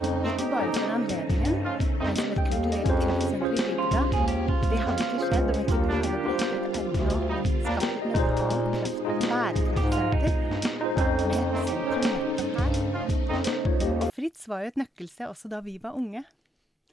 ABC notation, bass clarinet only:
X:1
M:4/4
L:1/16
Q:"Swing 16ths" 1/4=85
K:Fdor
V:1 name="Bass clarinet" clef=bass
F,,3 G,, z2 G,, G,,3 F,, F,, z2 E,,2 | F,,3 E,, z3 E,,3 F,, F,, z2 _D,,2 | E,,3 D,, z2 D,, D,,3 E,, E,, z2 B,,2- | B,,3 A,, z2 A,, A,,3 G,, G,, z2 F,,2- |
F,,3 G,, z2 G,, G,,3 F,, F,, z2 E,,2 |]